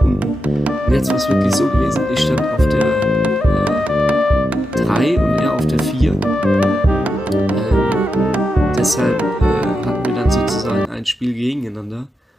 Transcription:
0.01 G1, davul low
0.22 A#3 D4, davul high
0.34 davul high
0.44 D2, davul high
0.56 davul high
0.65 A#3 D4 D5, davul high
0.78 davul high
0.88 C2 C5, davul low
1.07 C4 D#4 D#5, davul high
1.21 davul high
1.30 G2, davul high
1.44 davul high
1.51 C4 D#4 D5, davul high
1.65 davul high
1.73 A1, davul low
1.94 C4 D#4 C5, davul high
2.07 davul high
2.16 D#2, davul high
2.29 davul high
2.38 C4 D#4 D#5, davul high
2.49 davul high
2.58 D2 C5, davul low
2.71 davul high
2.81 A3 F#4, davul high
2.92 davul high
3.02 A1, davul high
3.15 davul high
3.25 A3 F#4, davul high
3.36 davul high
3.41 D5 D#5, davul low
3.46 G1
3.67 A#3 D4 D#5, davul high
3.78 davul high
3.87 D2 D5, davul high
4.00 davul high
4.09 A#3 D4, davul high
4.21 davul high
4.30 C2, davul low
4.52 C4 D#4, davul high
4.64 davul high
4.73 A#1 C5, davul high
4.85 davul high
4.96 C4 D#4 D5, davul high
5.06 davul high
5.16 A1 D#5, davul low
5.38 C4 D#4, davul high
5.49 davul high
5.58 D#2, davul high
5.70 davul high
5.79 C4 D#4, davul high
5.91 davul high
6.01 G1, davul low
6.13 davul high
6.22 A#3 D4 D5, davul high
6.33 davul high
6.43 G2 C5, davul high
6.54 davul high
6.60 D5, davul high
6.66 A#3 D4
6.75 davul high
6.84 C2 G3 D#4 G4, davul low
7.05 G3 D#4 F#4 A4, davul high
7.17 A4 C5
7.27 G2 G3 G4 D5, davul high
7.31 D#4
7.39 davul high
7.49 G3 D#4 A4 C5, davul high
7.71 C2 G3 D#4 G4 A#4, davul low
7.92 G3 D#4 F#4 A4, davul high
8.05 D#4 G4
8.13 C2 G3 D#4 A4, davul high
8.34 G3 D#4 G4, davul high
8.54 D2 F#3 D4 F#4, davul low
8.77 F#3 D4 D#4 G4, davul high
8.90 G4 A#4
8.99 A1 F#3 D4 A4 C5, davul high
9.11 davul high
9.19 F#3 D4 G4 A#4, davul high
9.40 D2 F#3 D4 F#4 A4, davul low
9.53 davul high
9.62 F#3 D4 D#4 G4, davul high
9.74 D4 F#4, davul high
9.82 B1 F#3 D4 G4, davul high
9.87 D4
9.95 davul high
10.05 F#3 D4 F#4, davul high
10.25 C2 G3 D#4 G4, davul low
10.30 D#4
10.48 G3 D#4 F#4 A4, davul high
10.62 A4 C5
10.68 G2 G3 D5, davul high
10.73 D#4 G4
10.81 davul high

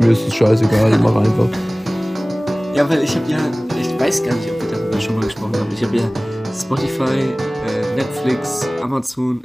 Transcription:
0.01 E3 A3 C#4 G4, pandeiro
0.18 pandeiro
0.31 E4, pandeiro
0.46 A3 C#4 G4, pandeiro
0.63 C#3 E3 A3 C#4 G4, pandeiro
0.80 pandeiro
0.92 A3 C#4 F#4 G4, pandeiro
1.07 pandeiro
1.24 F#2 E3 F#3 A3 C#4, pandeiro
1.41 pandeiro
1.54 E3 F#3 A3 C#4, pandeiro
1.69 pandeiro
1.85 C#3 F#3 E4, pandeiro
2.02 pandeiro
2.15 E3 A3 C#4 D4, pandeiro
2.30 pandeiro
2.47 F#3 B3 D4 A4, pandeiro
2.64 pandeiro
2.76 E4, pandeiro
2.91 B3 D4 A4, pandeiro
3.08 B2 F#3 B3 D4 A4, pandeiro
3.25 pandeiro
3.37 B3 D4 F4 A4, pandeiro
3.53 pandeiro
3.69 E3 B3 D4 F#4 G4, pandeiro
3.86 pandeiro
3.99 E3 B3 D4 G4, pandeiro
4.14 pandeiro
4.29 B2 E3 B4, pandeiro
4.47 pandeiro
4.60 B3 D4 G4 A4, pandeiro
4.74 pandeiro
4.92 A2 G3 D4 E4, pandeiro
5.09 pandeiro
5.20 G4, pandeiro
5.36 G3 D4 E4, pandeiro
5.53 A2 E3 G3 D4 E4 B4, pandeiro
5.70 pandeiro
5.82 G3 D4 E4 A4, pandeiro
5.96 G4, pandeiro
6.14 A2 A4, pandeiro
6.32 pandeiro
6.45 F#3 D4 E4, pandeiro
6.59 pandeiro
6.76 E3 G4, pandeiro
6.93 pandeiro
7.05 D3 G3 D4 E4 A4, pandeiro
7.21 pandeiro
7.38 D3 F#3 A3 C#4 D4 A4 C#5 F#5, pandeiro
7.54 pandeiro
7.67 D4 A4 B4 C#5 F#5, pandeiro
7.83 F#3 A3 C#4 D4 A4 C#5 F#5, pandeiro
7.99 A2 D3 A4, pandeiro
8.16 A4 C#5 F#5, pandeiro
8.28 F#3 A3 C#4 D4 G#4 A4 C#5 F#5, pandeiro
8.44 A4 C#5 F#5, pandeiro
8.61 E3 B3 D4 G#4 B4 E5, pandeiro
8.78 G#4 B4 E5, pandeiro

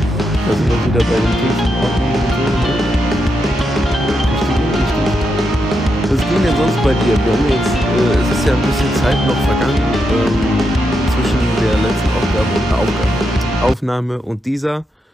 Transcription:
0.02 G#1 G#2 D#3, kick, open hi-hat
0.18 G#1 G#2 D#3, snare
0.34 G#2 D#3 G#3, kick, open hi-hat
0.51 D#2 G#2 D#3, snare
0.67 G#1 G#2 D#3 G#3, kick, snare
0.83 A1 G#2 D#3, floor tom
1.00 A#1 A#2 F3 A#3 D4 F4 D5, kick, crash
1.17 A#1, snare
1.24 F4 F5, kick
1.32 A#1 F4 F5, kick, ride
1.49 A#1, snare
1.59 G#4 G#5
1.64 A#1 A#2 F3 A#3 D4 F4 G4 G5, kick, ride
1.79 A#1 A#2 F3 A#3, snare
1.96 G#2 A#2 F3 A#3, kick, ride
2.14 A#1, snare
2.21 kick
2.28 A#1 A#2 F3 A#3 D4 F4 F5, kick, ride
2.33 F4
2.46 A#1, snare
2.54 C4 C5, kick
2.62 A#1 D4 D5, kick, ride
2.79 snare
2.94 A#1 A#2 F3 A#3 D4 F4, kick, ride
3.10 F1 A#2 F3 A#3, snare
3.26 A#1 A#2 F3 A#3, kick, ride
3.42 C#2 C#3 F3 G#3 C#4, snare
3.46 F4
3.51 kick
3.59 C#2 C#4 C#5, kick, crash
3.76 C#2, snare
3.83 F4 F5, kick
3.91 C#2 G4 G5, kick, ride
4.08 C#2 F3 G#3 C#4 F4, snare
4.12 C#3
4.19 G4 G5
4.23 C#2 C#3 G#3 C#4 G#4, kick, ride
4.27 G#5
4.40 C#2 C#3 G#3 C#4, snare
4.50 G4 G5
4.56 A#2, kick, ride
4.73 G#1 G#2 D#3 G#3 C4 D#4 F4 F5, snare
4.81 kick
4.89 G#1 D#4 D#5, kick, ride
5.06 G#1, snare
5.13 kick
5.21 G#1, kick, ride
5.38 D#3 G#3 C4 D#4, snare
5.42 G#2
5.53 G#1 G#2 D#3 G#3, kick, ride
5.70 D#2 G#2 D#3 G#3, snare
5.86 G#1, kick, ride
6.03 G#1, snare
6.11 kick
6.18 A#1 A#2 D3 F3 A#3 D4 D5, kick, crash
6.23 F4
6.36 A#1, snare
6.43 F4, kick
6.48 F5, kick, ride
6.52 A#1 F4 F5
6.68 A#1, snare
6.77 G#4 G#5
6.84 A#1 A#2 D3 F3 A#3 G4 G5, kick, ride
6.88 F4
6.99 A#1 A#2 F3 A#3, snare
7.16 G#2 A#2 F3 A#3, kick, ride
7.33 A#1, snare
7.41 kick
7.48 A#1 A#2 D3 F3 A#3 F4 F5, kick, ride
7.53 F3 A#3 F4
7.66 A#1, snare
7.73 C4 C5, kick
7.81 A#1 D4 D5, kick, ride
7.99 snare
8.14 A#1 A#2 D3 F3, kick, ride
8.18 A#3 F4
8.30 F1 A#2 F3 A#3, snare
8.46 C2 A#2 F3 A#3, kick, ride
8.62 C#2 C#3 G#3 C#4, snare
8.67 F4
8.71 kick
8.79 C#2 C#4 C#5, kick, crash
8.96 C#2, snare
9.04 F4 F5, kick
9.11 C#2 G4 G5, kick, ride
9.28 C#2 C#3 G#3 C#4 F4, snare
9.36 G4 G5
9.43 C#2 C#3 G#3 C#4 G#4 G#5, kick, ride
9.61 C#2 C#3 G#3 C#4, snare
9.68 F4 F5
9.77 A#2, kick, ride
9.93 G#1 G#2 D#3 G#3 C4 D4 D5, snare
9.97 D#4
10.01 kick
10.09 G#1 C4 C5, kick, ride
10.26 G#1, snare
10.34 kick
10.42 G#1, kick, ride
10.59 G#2 D#3 G#3 C4 D#4, snare
10.75 A#1 A#2 D3 F3 A#3 D4, kick, ride
10.92 F1, snare
11.07 A#1, kick, ride
11.25 A#1, snare
11.32 kick
11.40 A#1 A#2 F3 A#3 D4 F4, kick, open hi-hat
11.57 A#1 A#2 F3 A#3 D4 F4, snare
11.73 A#1 A#2 F3 A#3 D4 F4, kick, open hi-hat
11.90 A#1 A#2 F3 A#3 D4 F4, snare
12.05 A#1 A#2 F3 A#3, kick, open hi-hat
12.10 D4 F4
12.23 F2 A#2 F3 A#3 D4 F4, snare
12.30 kick
12.38 F2 A#2 F3 A#3 D4 F4, kick, open hi-hat
12.55 F1 A#2 F3 A#3 D4 F4, snare
12.70 A#1 A#2 F3 A#3 D4 F4, kick, open hi-hat
12.87 A#1 A#2 F3 A#3 D4 F4, snare
13.03 A#1 A#2 F3 A#3 D4 F4, kick, open hi-hat
13.21 A#1 A#2 F3 A#3 D4 F4, snare
13.36 A#1 A#2 F3 A#3 D4 F4, kick, snare
13.54 A#1 A#2 F3 A#3 D4 F4
13.69 A#1 A#2 F3, kick, snare

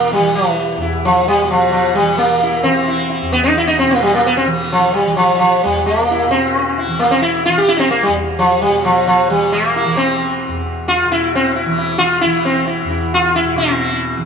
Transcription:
Already playing: E2 B2 E3 A#3
0.13 G3
0.18 E3
0.35 E3
0.78 E2 E4
1.05 F3
1.28 G3
1.41 B2
1.50 F3
1.72 F3
1.95 G3
2.00 E3
2.18 A#3
2.43 E4
2.62 E3 C4
2.88 E4
3.09 E4
3.22 E2
3.33 B3
3.44 D#4
3.57 E4
3.67 D#4
3.79 B2 C4
3.91 A#3
4.03 G3
4.14 A#3
4.26 B3
4.37 C4
4.46 E3
4.72 F3
4.94 G3
5.05 E3
5.17 F3
5.39 F3
5.63 E2 G3
5.86 A#3
6.11 E4
6.25 B2
6.31 C4
6.78 E4
6.87 E3
6.99 A#3
7.11 C4
7.22 E4
7.45 E3 F4
7.58 G4
7.68 E4
7.77 C4 D#4
7.90 A#3
8.03 G3
8.08 E2
8.39 F3
8.62 G3
8.68 B2
8.85 F3
9.07 F3
9.28 E3 G3
9.52 A#3
9.76 E4
9.85 E3
9.97 C4
10.48 E2
10.88 F4
11.05 B2
11.12 E4
11.35 C4
11.55 E4
11.66 E3
11.78 E4
11.98 F4
12.21 E3 E4
12.45 C4
12.67 E4
12.85 E2
12.90 E4
13.14 F4
13.36 E4
13.45 B2
13.55 B2 C4 E4
13.79 E4
14.17 E3

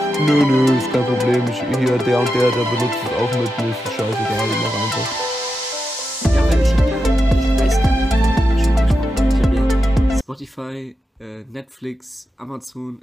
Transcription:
Already playing: E2 E3 G3 D4 G4 B4 G5, riser
0.01 E5
0.14 C6, closed hi-hat
0.28 E5, closed hi-hat
0.41 D4 G4 B5, kick, closed hi-hat
0.54 B4
0.67 E4 E5 A5, closed hi-hat
0.80 closed hi-hat
0.94 B3 E5 G5, kick, closed hi-hat
1.08 G4
1.20 B4, closed hi-hat
1.34 E5, closed hi-hat
1.47 D4, kick, closed hi-hat
1.60 E5
1.73 C4 G4, closed hi-hat
1.86 B4, closed hi-hat
1.99 G4 E5 G5, kick, closed hi-hat
2.26 E5 C6, closed hi-hat
2.40 G4, closed hi-hat
2.51 D4 B4 B5, kick, closed hi-hat
2.66 E5
2.78 E4 A5, closed hi-hat
2.92 E5, closed hi-hat
3.06 B3 G4 G5, kick, closed hi-hat
3.19 B4
3.32 E5, closed hi-hat
3.46 closed hi-hat
3.58 D4 E5, kick, closed hi-hat
3.72 G4
3.86 C4 B4, closed hi-hat
3.99 E5, closed hi-hat
4.12 G4 G5, kick, closed hi-hat
4.25 E5
4.39 G4 C6, closed hi-hat
4.52 B4, closed hi-hat
4.65 D4 E5 B5, kick, closed hi-hat
4.92 E4 E5 A5, closed hi-hat
5.05 G4, closed hi-hat
5.19 B3
5.72 D4
5.99 C4
6.25 A1 G3 A3 C4 E4 G4 D5, kick, closed hi-hat, sub drop
6.38 A4
6.52 C5 E5, closed hi-hat
6.65 closed hi-hat
6.78 D4 E5, kick, closed hi-hat
6.91 G4
7.05 G1 C4 A4 E5, closed hi-hat
7.18 E5, closed hi-hat
7.31 C4, kick, closed hi-hat
7.45 E5
7.58 G4, closed hi-hat
7.71 A4 G5, closed hi-hat
7.84 C4 E5, kick, closed hi-hat
8.11 A1 A3 E5 A5, closed hi-hat
8.24 G4, closed hi-hat
8.37 A1 E4 A4, kick, closed hi-hat
8.51 E5
8.64 closed hi-hat
8.77 E5, closed hi-hat
8.90 D4 G4, kick, closed hi-hat
9.03 A4
9.17 G1 C4 E5, closed hi-hat
9.31 closed hi-hat
9.43 C4 E5, kick, closed hi-hat
9.57 G4
9.70 A4, closed hi-hat
9.83 E5, closed hi-hat
9.97 C4, kick, closed hi-hat
10.10 E5

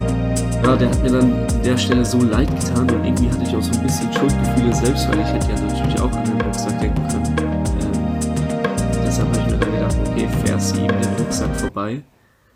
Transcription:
Already playing: A#1 C4 A#4 D#5
0.08 C4, cabasa
0.36 A#3, cabasa
0.52 cabasa
0.64 D#4, cross-stick, cabasa
0.80 G3
0.93 kick, cabasa
1.07 C4, cabasa
1.20 A#3, cabasa
1.49 A#3, kick, cabasa
1.64 G2, cabasa
1.76 A#3, cabasa
1.92 G3, kick, cross-stick
2.05 cabasa
2.20 A#3, cabasa
2.33 F2 C4 D#4 F5 G#5, kick, cabasa
2.48 muted conga, low conga
2.61 A#3, high conga, low conga, cabasa
2.76 muted conga, cabasa
2.89 D#4, cross-stick, cabasa
3.04 G3
3.17 kick, low conga, cabasa
3.32 C4, high conga, cabasa
3.45 A#3, cabasa
3.73 A#3, cabasa
3.88 muted conga, low conga, cabasa
4.00 A#3, high conga, cabasa
4.16 G3, cross-stick, muted conga
4.29 C2, cabasa
4.44 A#3, high conga, low conga, cabasa
4.57 C4, cabasa
4.72 muted conga, low conga
4.85 A#3, cabasa
5.00 muted conga, cabasa
5.13 D#4, cross-stick, cabasa
5.28 G3
5.41 kick, low conga, cabasa
5.56 C4, high conga, cabasa
5.69 A#3, cabasa
5.84 muted conga, low conga
5.97 A#3, kick, cabasa
6.13 A#2, high conga, cabasa
6.25 A#3, cabasa
6.40 G3, kick, cross-stick
6.53 cabasa
6.68 A#3, high conga, cabasa
6.81 D#2 C4 A#4 D#5, kick, cabasa
6.96 muted conga, low conga
7.09 A#3, high conga, low conga, cabasa
7.25 muted conga, cabasa
7.37 D#4, cross-stick, cabasa
7.52 G3
7.65 kick, low conga, cabasa
7.80 C4, high conga, cabasa
7.93 A#3, cabasa
8.21 A#3, cabasa
8.37 muted conga, low conga, cabasa
8.49 A#3, high conga, cabasa
8.64 G3, cross-stick, muted conga
8.78 A#1, cabasa
8.93 A#3, high conga, low conga, cabasa
9.06 C4, cabasa
9.21 muted conga, low conga
9.33 A#3, high conga, low conga, cabasa
9.49 kick, muted conga, cabasa
9.61 D#4, cross-stick, cabasa
9.77 G3
9.90 kick, low conga, cabasa
10.05 C4, high conga, cabasa
10.18 A#3, cabasa
10.33 muted conga, low conga
10.46 G2 A#3, cabasa
10.61 high conga, cabasa
10.74 A#3, cabasa
10.89 G3, cross-stick
11.03 cabasa
11.17 A#3, high conga, low conga, cabasa
11.30 C4 D#4 G4 D#5 F5 G5, impact, cabasa
11.45 low conga
11.58 A#3, cabasa

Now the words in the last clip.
Ja, der hat mir dann in der Stelle so leid getan und irgendwie hatte ich auch so ein bisschen Schuldgefühle selbst, weil ich hätte ja natürlich auch an den Rucksack denken können. Ähm, deshalb habe ich mir dann gedacht, okay, fährst du ihm den Rucksack vorbei.